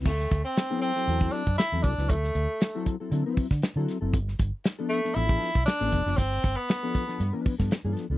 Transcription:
<<
  \new Staff \with { instrumentName = "Clean electric guitar" } { \time 4/4 \key d \major \tempo 4 = 118 r4 r16 <fis c' e' a'>8 <fis c' e' a'>16 <fis c' e' a'>16 <fis c' e' a'>8 r8 <fis c' e' a'>8 <fis c' e' b'>16 | r4 r16 <fis c' e' a'>8 <fis c' e' a'>16 <fis c' e' a'>16 <fis c' e' b'>8 r8 <fis c' e' a'>8 <fis c' e' a'>16 | r4 r16 <f b d' a'>8 <f b d' a'>16 <f b d' a'>16 <f b d' a'>8 r8 <f b d' a'>8 <f b d' b'>16 | r4 r16 <f b d' a'>8 <f b d' a'>16 r16 <f b d' b'>8 <f b d' a'>16 r16 <f b d' a'>8 <f b d' a'>16 | }
  \new Staff \with { instrumentName = "Tenor saxophone" } { \time 4/4 \key d \major a8. c'8. c'4 d'8 e'8 d'8 | a4. r2 r8 | r4. a8 e'4 d'4 | c'8. b4. r4. r16 | }
  \new Staff \with { instrumentName = "Fingered electric bass" } { \clef bass \time 4/4 \key d \major d,8 d,16 r4 r16 e,8 r16 fis,16 r16 e,16 c,16 cis,16 | d,8 d,16 r4 r16 d16 r8 d16 r16 d16 r16 fis,,16 | g,,8 g,,16 r4 r16 a,,8 r16 b,,16 r16 a,,16 f,,16 fis,,16 | g,,8 g,,16 r4 r16 g,16 r8 g,16 r16 g,16 r16 cis,16 | }
  \new DrumStaff \with { instrumentName = "Drums" } \drummode { \time 4/4 <cymc bd>16 sn16 <hh bd>8 <hh sn>8 hh16 sn16 hh16 bd16 <hho sn>16 bd16 <hh sn>16 sn16 <hh bd>16 sn16 | <hh bd>16 sn16 hh8 <hh sn>8 <hh bd>8 hh8 <hho bd>16 <bd sn>16 <hh sn>8 <hh sn>8 | <hh bd>16 sn16 <hh bd>8 <hh sn>8 hh16 sn16 hh16 bd16 <hho sn>16 bd16 <hh sn>16 sn16 <hh bd>16 sn16 | <hh bd>16 sn16 <hh bd>8 <hh sn>8 <hh bd>16 sn16 hh8 <hho bd>16 <bd sn>16 <hh sn>8 <hh sn>8 | }
>>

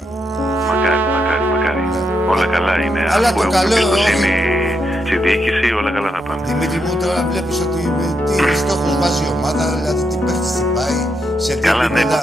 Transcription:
<<
  \new Staff \with { instrumentName = "Felt piano" } { \time 9/8 \key d \major \tempo 4. = 59 r8 cis'8 fis'8 cis'8 fis'8 cis'8 a'4 cis'8 | r8 cis'8 fis'8 cis'8 fis'8 cis'8 a'4 cis'8 | r8 b8 fis'8 b8 fis'8 b8 a'4 cis'8 | r8 b8 fis'8 b8 fis'8 b8 a'4 cis'8 | }
  \new Staff \with { instrumentName = "Trombone" } { \clef bass \time 9/8 \key d \major a2~ a8 fis4. gis8 | fis4 e2~ e8 r8 d8 | d4 fis8 e4 d2~ | d4 fis2~ fis8 r8 a8 | }
  \new Staff \with { instrumentName = "Bass clarinet" } { \clef bass \time 9/8 \key d \major d,1~ d,8~ | d,1~ d,8 | d,1~ d,8~ | d,1~ d,8 | }
>>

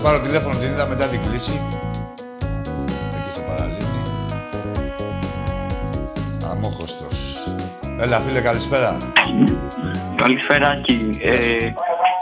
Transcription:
<<
  \new Staff \with { instrumentName = "Grand piano" } { \time 5/4 \key cis \minor \tempo 4 = 127 cis'4 b8 cis'8 b8 e'8 cis'8 b4 b8 | cis'4 b8 cis'8 b8 dis'8 cis'8 b4 b8 | cis'4 b8 cis'8 b8 dis'8 cis'8 b4 b8 | cis'8 e'8 fis'8 e'8 gis'4 e'4 e'8 fis'8 |
cis'8 e'8 fis'8 e'8 gis'4 e'4 e'8 fis'8 | }
  \new Staff \with { instrumentName = "Tenor saxophone" } { \time 5/4 \key cis \minor dis'4 dis'4 cis'8 b8 cis'4. r8 | r8 b8 cis'8 cis'8 dis'4 e'4 dis'4 | cis'1 r4 | r8 b4 dis'8 cis'4 e'4 dis'8 cis'8 |
b4 gis4 r2. | }
  \new Staff \with { instrumentName = "Fretless electric bass" } { \clef bass \time 5/4 \key cis \minor cis,16 r16 a,16 fis,,8 fis,,4 a,,16 cis,16 r16 a,,8. a,,8 r8. | gis,,8 dis,16 cis,8 gis,,8 r8 gis,,16 gis,,16 r16 gis,,4. gis,16 gis,16 | cis,16 r16 gis,16 fis,,8 fis,,4 gis,,16 cis,16 r16 gis,,8. gis,,8 r8. | cis,8 r16 fis,8 r16 cis,8. cis,8. cis,8 r16 b,,8 r16 b,,16 r16 |
cis,8 r16 fis,8. cis8 r16 b,,8. cis,8. cis,8. gis,,16 r16 | }
  \new DrumStaff \with { instrumentName = "Drums" } \drummode { \time 5/4 <hh bd>8 <hh sn>8 <hh sn>8 hh8 hh8 <hh bd sn>8 <hh sn>8 hh8 hh8 hh8 | <hh bd>8 hh8 <hh sn>8 hh8 hh8 <hh bd>8 <hh sn>8 hh8 hh8 <hh sn>8 | <hh bd>8 hh8 <hh sn>8 <hh bd>8 <hh bd sn>8 <hh bd>8 <hh sn>8 hh8 hh8 hh8 | <hh bd>8 hh8 <hh sn>8 hh8 <hh sn>8 hh8 <hh sn>8 hh8 hh8 hh8 |
<hh bd>8 hh8 <hh sn>8 <hh sn>8 hh8 hh8 <hh sn>8 hh8 hh8 hh8 | }
>>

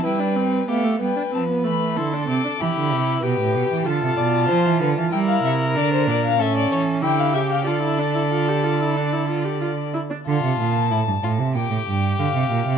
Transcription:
<<
  \new Staff \with { instrumentName = "Violin" } { \time 4/4 \key g \dorian \tempo 4 = 94 g''4 f''8 g''8 a''8 b''8 c'''8 d'''8 | b''4 g''4 a''2 | \key d \minor g''16 f''16 e''8 d''16 c''16 d''16 f''16 e''16 d''16 cis''8 g''16 f''16 e''16 f''16 | d''2.~ d''8 r8 |
a''2 g''4 f''4 | }
  \new Staff \with { instrumentName = "Violin" } { \time 4/4 \key g \dorian b'4 g'8 b'4. a'4 | g'4 b'4 a'8 d''8 c''8 b'8 | \key d \minor bes'2 a'4 g'4 | a'2.~ a'8 r8 |
f'4 e'8 f'8 g'2 | }
  \new Staff \with { instrumentName = "Viola" } { \time 4/4 \key g \dorian e'16 d'16 c'8 b16 a16 b16 d'16 c'16 b16 a8 e'16 d'16 c'16 d'16 | e'4 g'4 f'2 | \key d \minor e'4 d'4 cis'4 e'8 g'8 | f'16 e'16 d'16 e'16 f'16 g'16 f'16 e'16 d'16 e'16 f'16 g'16 f'8 e'16 d'16 |
r1 | }
  \new Staff \with { instrumentName = "Cello" } { \clef bass \time 4/4 \key g \dorian g4 a8 g8 f8 e8 d8 c8 | e16 d16 c8 b,16 a,16 b,16 e16 d16 c16 b,8 f16 e16 d16 e16 | \key d \minor g8 c8 d8 bes,8 a,8 e8 d8 cis8 | d2.~ d8 r8 |
d16 c16 bes,8 a,16 g,16 a,16 c16 bes,16 a,16 g,8 d16 c16 bes,16 c16 | }
>>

